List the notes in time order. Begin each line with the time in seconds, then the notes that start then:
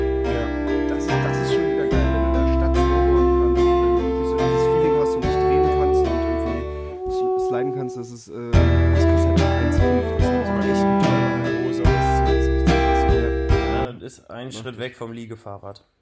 Already playing: C2 G3 A#3 E4 G4
0.24 G3 A#3 D4 E4 G4
0.67 G3 A#3 E4 G4
1.08 C3 E3 G3 A#3 E4 G4
1.48 G3 A#3 E4 G4
1.91 C2 C3 F3 A3 C4 E4
2.34 A3 C4
2.74 C3 F3 A3 C4 F4
3.16 A3 C4 F4
3.55 F3 A3 C4 F4
3.97 A3 C4 F4 A4
4.38 C3 F3 A3 C4 F4
4.81 A3 C4 F4
5.22 D2 D3 A3 D4 F#4
5.63 A3 D4 F#4
6.04 D3 A3 D4 E4 F#4
6.46 A3 D4 F#4
6.90 F#4
8.53 E2 B2 E3 G3 D4 E4, kick, snare
8.94 E3 G3 D4 E4, snare
8.98 E4
9.16 snare
9.36 E2 B2 E3 G3 D4 E4 G4, snare
9.60 D4
9.78 E3 G3 B3 D4 E4, kick, snare
10.03 A3
10.19 E3 G3 B3 D4, kick, snare
10.23 E4
10.43 G3
10.60 E3 G3 D4 E4, snare
10.65 G3
11.02 E2 B2 E3 G3 D4 E4, snare
11.44 E3 G3 D4 E4, snare
11.84 C2 C3 G3 A#3 E4 G4, kick, snare
12.25 A#3 E4 G4, snare
12.67 C3 G3 A#3 E4 G4, snare
13.08 A#3 E4 G4, kick, snare
13.49 G3 A#3 E4 G4, kick, snare